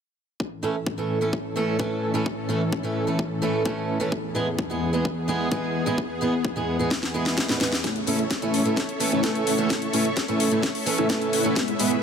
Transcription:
0.40 supersaw synth A2 E3 C#4 A4, kick
0.63 steel-string acoustic guitar E3 A3 C#4 A4
0.86 kick
0.98 steel-string acoustic guitar E3 A3 C#4 A4
1.21 steel-string acoustic guitar E3 A3 C#4 A4
1.33 kick
1.56 steel-string acoustic guitar E3 A3 C#4 A4
1.79 steel-string acoustic guitar E3 A3 C#4 A4, kick
2.14 steel-string acoustic guitar E3 A3 C#4 A4
2.26 kick
2.49 steel-string acoustic guitar E3 A3 C#4 A4
2.72 kick
2.83 steel-string acoustic guitar E3 A3 C#4 A4
3.07 steel-string acoustic guitar E3 A3 C#4 A4
3.19 kick
3.42 steel-string acoustic guitar E3 A3 C#4 A4
3.65 steel-string acoustic guitar E3 A3 C#4 A4, kick
4.00 steel-string acoustic guitar E3 A3 C#4 A4
4.12 supersaw synth E2 B3 G#4, kick
4.35 steel-string acoustic guitar E3 G#3 B3 G#4
4.59 kick
4.70 steel-string acoustic guitar E3 G#3 B3 G#4
4.93 steel-string acoustic guitar E3 G#3 B3 G#4
5.05 kick
5.28 steel-string acoustic guitar E3 G#3 B3 G#4
5.51 steel-string acoustic guitar E3 G#3 B3 G#4, kick
5.86 steel-string acoustic guitar E3 G#3 B3 G#4
5.98 kick
6.21 steel-string acoustic guitar E3 G#3 B3 G#4
6.45 kick
6.56 steel-string acoustic guitar E3 G#3 B3 G#4
6.79 steel-string acoustic guitar E3 G#3 B3 G#4
6.91 kick, snare
7.03 snare
7.14 steel-string acoustic guitar E3 G#3 B3 G#4
7.26 snare
7.38 kick, snare
7.49 steel-string acoustic guitar E3 G#3 B3 B4, snare
7.60 steel-string acoustic guitar E3 G#3 B3 B4, snare
7.72 snare
7.84 analog synth bass A1, supersaw synth A3 C#4 E4 A4 C#5 E5 C#6, kick, snare, closed hi-hat
7.96 closed hi-hat
8.07 analog synth bass A1, steel-string acoustic guitar E3 A3 C#4 A4, supersaw synth A3 C#4 E4 C#5 E5, open hi-hat
8.19 closed hi-hat
8.31 kick, snare, closed hi-hat
8.42 analog synth bass A1, steel-string acoustic guitar E3 A3 C#4 A4, supersaw synth A3 C#4 E4 C#5 A5, closed hi-hat
8.54 open hi-hat
8.65 analog synth bass A1, steel-string acoustic guitar E3 A3 C#4 A4, supersaw synth A3 C#4 E4 C#5 E5, closed hi-hat
8.77 kick, snare, closed hi-hat
8.89 closed hi-hat
9.00 steel-string acoustic guitar E3 A3 C#4 A4, open hi-hat
9.12 analog synth bass A1, supersaw synth A3 C#4 E4 C#5 E5, closed hi-hat
9.23 steel-string acoustic guitar E3 A3 C#4 A4, kick, snare, closed hi-hat
9.35 closed hi-hat
9.47 analog synth bass A1, supersaw synth A3 C#4 E4 C#5 F#5, open hi-hat
9.58 steel-string acoustic guitar E3 A3 C#4 A4, closed hi-hat
9.70 analog synth bass A1, supersaw synth A3 C#4 E4 C#5 E5, kick, snare, closed hi-hat
9.82 closed hi-hat
9.93 analog synth bass A1, steel-string acoustic guitar E3 A3 C#4 A4, supersaw synth A3 C#4 E4 C#5 E5, open hi-hat
10.05 closed hi-hat
10.17 kick, snare, closed hi-hat
10.28 analog synth bass A1, steel-string acoustic guitar E3 A3 C#4 A4, supersaw synth A3 C#4 E4 C#5 A5, closed hi-hat
10.40 open hi-hat
10.51 analog synth bass A1, steel-string acoustic guitar E3 A3 C#4 A4, supersaw synth A3 C#4 E4 C#5 E5, closed hi-hat
10.63 kick, snare, closed hi-hat
10.75 open hi-hat
10.86 steel-string acoustic guitar E3 A3 C#4 A4, open hi-hat
10.98 analog synth bass A1, supersaw synth A3 C#4 E4 C#5 E5, closed hi-hat
11.09 steel-string acoustic guitar E3 A3 C#4 A4, kick, snare, closed hi-hat
11.22 closed hi-hat
11.33 analog synth bass A1, supersaw synth A3 C#4 E4 C#5 F#5, open hi-hat
11.44 steel-string acoustic guitar E3 A3 C#4 A4, closed hi-hat
11.56 analog synth bass E2, supersaw synth G#3 B3 E4 G#4 B4 E5 B5, kick, snare, closed hi-hat
11.68 closed hi-hat
11.79 analog synth bass E2, steel-string acoustic guitar E3 G#3 B3 G#4, supersaw synth G#3 B3 E4 B4 E5, open hi-hat
11.91 closed hi-hat

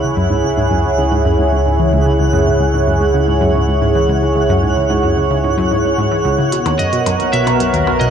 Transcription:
Already playing: synth drone C#2, analog synth pad E4 G#4 C#5, synth texture F#5
0.03 synth arpeggio sound C#2
0.17 synth arpeggio sound F#2
0.30 synth arpeggio sound G#2
0.44 synth arpeggio sound C#2
0.58 synth arpeggio sound G#2
0.71 synth arpeggio sound F#2
0.85 synth arpeggio sound C#2
0.98 synth arpeggio sound C#3
1.11 synth arpeggio sound G#2
1.25 synth arpeggio sound F#2
1.39 synth arpeggio sound G#2
1.52 synth arpeggio sound C#2
1.66 synth arpeggio sound G#2
1.79 synth arpeggio sound E3
1.93 synth arpeggio sound C#2
2.06 synth arpeggio sound C#3
2.20 synth arpeggio sound C#2
2.33 synth arpeggio sound F#2
2.47 synth arpeggio sound G#2
2.60 synth arpeggio sound C#2
2.74 synth arpeggio sound G#2
2.87 synth arpeggio sound F#2
3.01 synth arpeggio sound C#2
3.14 synth arpeggio sound C#3
3.28 synth arpeggio sound G#2
3.41 synth arpeggio sound F#2
3.55 synth arpeggio sound G#2
3.68 synth arpeggio sound C#2
3.82 synth arpeggio sound G#2
3.95 synth arpeggio sound E3
4.09 synth arpeggio sound C#2
4.22 synth arpeggio sound C#3
4.36 synth arpeggio sound C#2
4.49 synth arpeggio sound F#2
4.63 synth arpeggio sound G#2
4.77 synth arpeggio sound C#2
4.90 synth arpeggio sound G#2
5.03 synth arpeggio sound F#2
5.17 synth arpeggio sound C#2
5.30 synth arpeggio sound C#3
5.44 synth arpeggio sound G#2
5.58 synth arpeggio sound F#2
5.71 synth arpeggio sound G#2
5.85 synth arpeggio sound C#2
5.98 synth arpeggio sound G#2
6.11 synth arpeggio sound E3
6.25 synth arpeggio sound C#2
6.39 synth arpeggio sound C#3
6.52 synth drone B1, synth arpeggio sound B2, analog synth pad B3, closed hi-hat
6.61 analog synth pad A#4
6.66 synth arpeggio sound D#2, closed hi-hat, percussion blips
6.70 analog synth pad F#4
6.79 synth arpeggio sound F#2, lead electric guitar D#5, closed hi-hat
6.93 synth arpeggio sound B2, closed hi-hat
7.06 synth arpeggio sound F#2, closed hi-hat, percussion blips
7.16 synth arpeggio sound D#2, analog synth pad F#5, closed hi-hat
7.33 synth arpeggio sound B2, lead electric guitar E5, closed hi-hat
7.47 synth arpeggio sound B2, closed hi-hat, percussion blips
7.60 synth arpeggio sound F#2, closed hi-hat
7.74 synth arpeggio sound D#2, closed hi-hat
7.87 synth arpeggio sound F#2, percussion blips
8.00 synth arpeggio sound B2, lead electric guitar D#5, closed hi-hat

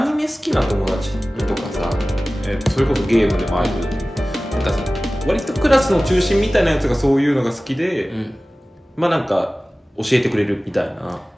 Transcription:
0.50 sub bass G1, felt piano G3 D4 F4 A4, kick, closed hi-hat, muted conga
0.55 felt piano A#4 C5
0.62 snare, high conga
0.70 kick, closed hi-hat
0.87 snare, closed hi-hat, muted conga, high conga
1.05 closed hi-hat
1.14 muted conga, high conga
1.22 sub bass F1, closed hi-hat
1.38 felt piano G3 D4 F4 A4 A#4 C5, kick, closed hi-hat, high conga
1.48 muted conga
1.57 snare, closed hi-hat
1.65 high conga
1.73 sub bass D1, felt piano G3 D4 F4 A4 A#4 D5, closed hi-hat, muted conga
1.83 snare
1.89 sub bass G1, felt piano G3 D4 F4 A4, kick, closed hi-hat
1.94 felt piano A#4 C5
2.00 snare, high conga
2.09 kick, closed hi-hat, muted conga
2.18 snare
2.26 snare, closed hi-hat, high conga
2.36 muted conga
2.44 closed hi-hat
2.53 high conga
2.61 closed hi-hat
2.70 muted conga
2.77 sub bass G1, felt piano G3 D4 F4 A4 A#4 C5, kick, closed hi-hat, high conga
2.96 snare, closed hi-hat, muted conga
3.04 kick, high conga
3.12 sub bass F1, felt piano F3 D#4 G4 A4 D#5, closed hi-hat
3.27 sub bass F1, felt piano F3 D#4 G4, harp F4, kick, closed hi-hat, muted conga
3.32 felt piano A4 D5
3.39 snare, high conga
3.48 harp G4, kick, closed hi-hat
3.57 muted conga
3.65 snare, closed hi-hat, high conga
3.82 harp A4, closed hi-hat
3.91 muted conga, high conga
4.00 sub bass D#1, closed hi-hat
4.16 felt piano F3 D#4 G4 A4 D5, kick, closed hi-hat, muted conga, high conga
4.34 harp F4, snare, closed hi-hat
4.43 high conga
4.50 sub bass C2, felt piano F3 D#4 G4 A4 D#5, harp G4, closed hi-hat, muted conga
4.60 snare
4.66 sub bass F1, felt piano F3 D#4 G4, harp F4, kick, closed hi-hat
4.71 felt piano A4 D5
4.78 snare, muted conga, high conga
4.86 harp G4, kick, closed hi-hat
4.95 snare
5.03 snare, closed hi-hat, high conga
5.13 muted conga
5.21 harp A4, closed hi-hat
5.30 high conga
5.38 closed hi-hat, muted conga
5.54 felt piano F3 D#4 G4 A4 D5, kick, closed hi-hat, high conga
5.64 sub bass C2
5.73 sub bass A1, harp F4, snare, closed hi-hat, muted conga
5.82 kick, high conga
5.89 felt piano F3 D#4 G4 A4 D#5, harp F4, closed hi-hat
5.99 snare, muted conga
6.03 felt piano G3 D4 F4
6.08 sub bass G1, harp F4, felt piano A4 A#4, kick, crash
6.12 felt piano C5

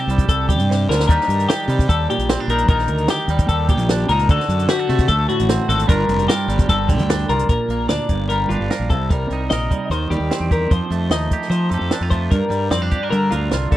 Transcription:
Already playing: clean electric guitar C3 G4
0.00 clean electric guitar A4
0.07 fingered electric bass C2, clean electric guitar G3, closed hi-hat
0.18 kick, closed hi-hat
0.28 fingered electric bass C2, clean electric guitar A4, kick, closed hi-hat
0.49 clean electric guitar G3 G4, kick, closed hi-hat
0.59 fingered electric bass G2, closed hi-hat
0.70 clean electric guitar C3, snare
0.89 fingered electric bass D2, clean electric guitar D3 A#4, snare
1.00 snare
1.08 fingered electric bass D#2, clean electric guitar D#3 G3 D4 D#4 A#4, kick, closed hi-hat
1.12 clean electric guitar G4
1.21 snare
1.28 fingered electric bass G2, closed hi-hat
1.40 closed hi-hat
1.49 clean electric guitar G4, snare, closed hi-hat
1.68 fingered electric bass C3, clean electric guitar G3, closed hi-hat
1.79 kick, closed hi-hat
1.89 fingered electric bass D#2, clean electric guitar A4, kick, closed hi-hat
2.10 clean electric guitar A#2 G4, closed hi-hat
2.18 fingered electric bass A#1, closed hi-hat
2.29 clean electric guitar C4, snare, closed hi-hat
2.40 clean electric guitar D4
2.48 fingered electric bass A#1, clean electric guitar D#4 A#4, closed hi-hat
2.58 closed hi-hat
2.68 fingered electric bass A#1, clean electric guitar D#3 D#4 A#4, kick, closed hi-hat
2.79 snare
2.88 fingered electric bass D2, closed hi-hat
2.98 closed hi-hat
3.08 clean electric guitar G4, snare, closed hi-hat
3.28 fingered electric bass D#2, clean electric guitar G3, closed hi-hat
3.39 kick, closed hi-hat
3.49 fingered electric bass D#2, clean electric guitar A4, kick, closed hi-hat
3.68 clean electric guitar A#2 G4, kick, closed hi-hat
3.79 fingered electric bass A#1, closed hi-hat
3.89 clean electric guitar D4, snare, closed hi-hat
4.09 fingered electric bass C#2, clean electric guitar D#4 A#4, closed hi-hat
4.19 closed hi-hat
4.29 fingered electric bass D2, clean electric guitar D3 F#4 A4, kick, closed hi-hat
4.40 snare
4.48 fingered electric bass F#2, closed hi-hat
4.59 closed hi-hat
4.68 clean electric guitar F#4 G4, snare, closed hi-hat
4.79 clean electric guitar A4
4.89 fingered electric bass C3, clean electric guitar A3, closed hi-hat
4.99 kick, closed hi-hat
5.08 fingered electric bass D2, clean electric guitar A4, kick, closed hi-hat
5.29 clean electric guitar A2 F#4, closed hi-hat
5.39 fingered electric bass A1, closed hi-hat
5.49 clean electric guitar C4, snare, closed hi-hat
5.69 fingered electric bass G#1, clean electric guitar F#4 A4, closed hi-hat
5.79 closed hi-hat
5.87 fingered electric bass G1, clean electric guitar G2 G3 D4 F4 A#4, kick, closed hi-hat
6.09 fingered electric bass F1, closed hi-hat
6.19 closed hi-hat
6.28 clean electric guitar G4 A#4, snare, closed hi-hat
6.48 fingered electric bass G1, clean electric guitar G3, closed hi-hat
6.59 kick, closed hi-hat
6.69 fingered electric bass G1, clean electric guitar A4, kick, closed hi-hat
6.89 clean electric guitar D3 G4, kick, closed hi-hat
6.99 fingered electric bass D2, closed hi-hat
7.10 clean electric guitar D4, snare, closed hi-hat
7.29 fingered electric bass C2, clean electric guitar F4 A#4, closed hi-hat
7.39 closed hi-hat
7.49 fingered electric bass A#1, clean electric guitar A#2 A#4, kick, closed hi-hat
7.68 fingered electric bass A#1, clean electric guitar A#3, closed hi-hat
7.88 fingered electric bass D2, clean electric guitar D4 D5, snare, closed hi-hat
8.09 fingered electric bass G1, clean electric guitar G2, kick, closed hi-hat
8.29 clean electric guitar G3 A#4, closed hi-hat
8.49 fingered electric bass G1, clean electric guitar D4 F4, closed hi-hat
8.60 fingered electric bass G1
8.70 clean electric guitar A#4, snare, closed hi-hat
8.79 fingered electric bass A#1
8.89 fingered electric bass C2, clean electric guitar C3 A4, kick, closed hi-hat
9.10 clean electric guitar G3 A#4, kick, closed hi-hat
9.30 fingered electric bass C2, clean electric guitar D#4, closed hi-hat
9.50 fingered electric bass A#1, clean electric guitar A#4 D#5, snare, closed hi-hat
9.71 clean electric guitar G3, kick, closed hi-hat
9.90 fingered electric bass D#2, clean electric guitar D#3 C5, closed hi-hat
10.10 fingered electric bass D#2, clean electric guitar G3 G4, closed hi-hat
10.20 fingered electric bass D#2
10.31 clean electric guitar C4, snare, closed hi-hat
10.40 fingered electric bass E2
10.51 clean electric guitar G4 A#4, kick, closed hi-hat
10.71 fingered electric bass F2, clean electric guitar F3 C5, kick, closed hi-hat
10.90 fingered electric bass F2, clean electric guitar A3, closed hi-hat
11.10 fingered electric bass D#2, clean electric guitar D#4 D#5, snare, closed hi-hat
11.31 clean electric guitar G4, kick, closed hi-hat
11.42 snare
11.50 fingered electric bass F3, clean electric guitar F3 C5, closed hi-hat
11.70 fingered electric bass F2, clean electric guitar G4 A4, closed hi-hat
11.81 fingered electric bass F2
11.91 clean electric guitar D4, snare, closed hi-hat
12.01 fingered electric bass F2, clean electric guitar F4
12.11 clean electric guitar A3 C5, kick, closed hi-hat
12.31 fingered electric bass G2, clean electric guitar G2 A#4, kick, closed hi-hat
12.50 fingered electric bass G2, clean electric guitar G3, closed hi-hat
12.71 fingered electric bass F2, clean electric guitar C4 D5, snare, closed hi-hat
12.82 clean electric guitar D4
12.91 clean electric guitar G4, kick, closed hi-hat
13.03 clean electric guitar A#4
13.11 clean electric guitar D3 A#4, fingered electric bass G3, closed hi-hat
13.31 fingered electric bass D2, clean electric guitar F4 A#4, closed hi-hat
13.51 fingered electric bass C2, clean electric guitar F4, snare, closed hi-hat
13.71 fingered electric bass A#1, clean electric guitar G3 A4, kick, closed hi-hat

